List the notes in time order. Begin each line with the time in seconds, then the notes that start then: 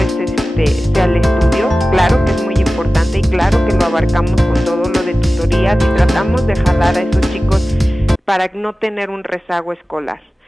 Already playing: A#3 D4 F4 C5
0.09 closed hi-hat, tambourine
0.27 muted fingered electric bass stroke, closed hi-hat
0.38 muted fingered electric bass stroke, snare, closed hi-hat, tambourine
0.56 A1
0.66 kick, open hi-hat, tambourine
0.84 G1, closed hi-hat
0.95 A1 A3 E4 G4 C5, closed hi-hat, tambourine
1.13 A1
1.23 A3 E4 G4 C5, kick, closed hi-hat, tambourine
1.41 C2, kick, closed hi-hat
1.52 E5 C6, snare, closed hi-hat, tambourine
1.70 E2 C5 A5
1.81 F1 G5, closed hi-hat
1.98 G1 G4 E5, closed hi-hat
2.09 F1 A3 D4 F4 C5, kick, closed hi-hat, tambourine
2.27 snare
2.38 closed hi-hat, tambourine
2.56 muted fingered electric bass stroke, kick, closed hi-hat
2.66 muted fingered electric bass stroke, snare, closed hi-hat, tambourine
2.85 G1
2.95 kick, open hi-hat, tambourine
3.13 F1, closed hi-hat
3.23 kick, closed hi-hat, tambourine
3.41 G1, snare
3.52 A3 D4 F4 C5, kick, closed hi-hat, tambourine
3.70 G1, closed hi-hat
3.80 snare, closed hi-hat, tambourine
3.99 A1
4.09 G1, closed hi-hat
4.27 A1, closed hi-hat
4.38 A#1 A#3 D4 F4 C5, kick, closed hi-hat, tambourine
4.55 snare
4.66 closed hi-hat, tambourine
4.84 muted fingered electric bass stroke, closed hi-hat
4.95 muted fingered electric bass stroke, snare, clap, closed hi-hat, tambourine
5.13 A1
5.23 kick, open hi-hat, tambourine
5.41 G1, closed hi-hat
5.52 A1 A3 E4 G4 C5, closed hi-hat, tambourine
5.71 A1
5.80 A3 E4 G4 C5, kick, clap, closed hi-hat, tambourine
5.98 C2, kick, closed hi-hat
6.09 snare, clap, closed hi-hat, tambourine
6.28 E2
6.37 F1, closed hi-hat
6.55 G1, closed hi-hat
6.66 F1 A3 D4 F4 C5, kick, closed hi-hat, tambourine
6.84 snare
6.94 closed hi-hat, tambourine
7.12 muted fingered electric bass stroke, kick, closed hi-hat
7.23 muted fingered electric bass stroke, snare, clap, closed hi-hat, tambourine
7.42 G1
7.51 kick, open hi-hat, tambourine
7.70 F1, closed hi-hat
7.80 kick, closed hi-hat, tambourine
7.99 G1
8.09 A3 D4 F4 C5, kick, clap, closed hi-hat, tambourine